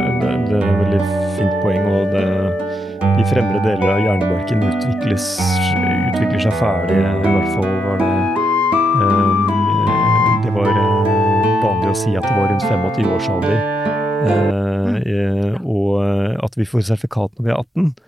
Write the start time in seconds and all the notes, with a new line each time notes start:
Already playing: E2 G3 F#5
0.20 B3 E5
0.60 F#2 D5
0.99 D4
1.38 A4
1.76 D4
2.18 A3
2.59 D4
3.00 G2 G5
3.41 D4
3.79 B4 F#5
4.20 D4 E5
4.62 B3
4.98 D4 D5
5.37 F#2 F#5
5.42 G5
5.48 F#5
5.76 B3
6.13 B3 D#4 D#5
6.51 E2 E5
6.89 G3
7.24 G3 E4 F#5
7.61 B2 E5
8.00 E4 G#5
8.36 G#4 C6
8.72 E4 D6
9.10 G#3
9.48 E4 B5
9.87 A2 C6
10.26 E4
10.65 A4 B5
11.05 E4 A5
11.43 A3
11.82 E4
12.21 C3 G5
12.62 A3 F5
13.02 A3 E4 E5
13.42 D3 D5
13.85 A3
14.28 A3 F4 C5